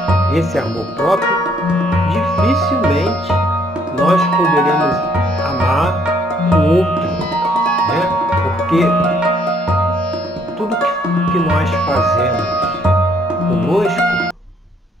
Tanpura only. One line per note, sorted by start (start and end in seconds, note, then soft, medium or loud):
0.00 1.02 A#2 medium
0.00 1.60 F3 medium
0.00 0.42 A#3 medium
0.42 2.21 A#3 medium
1.02 3.40 A#2 medium
1.61 3.98 F3 medium
2.21 2.79 A#3 medium
2.79 4.58 A#3 medium
3.41 5.75 A#2 medium
3.99 6.37 F3 medium
4.58 5.17 A#3 medium
5.17 6.96 A#3 medium
5.76 8.12 A#2 medium
6.37 8.70 F3 medium
6.96 7.54 A#3 medium
7.54 9.27 A#3 medium
8.12 10.45 A#2 medium
8.70 11.03 F3 medium
9.27 9.87 A#3 medium
9.87 11.63 A#3 medium
10.46 12.79 A#2 medium
11.04 13.37 F3 soft
11.63 12.21 A#3 medium
12.21 13.96 A#3 medium
12.80 14.31 A#2 medium
13.37 14.31 F3 medium
13.96 14.31 A#3 medium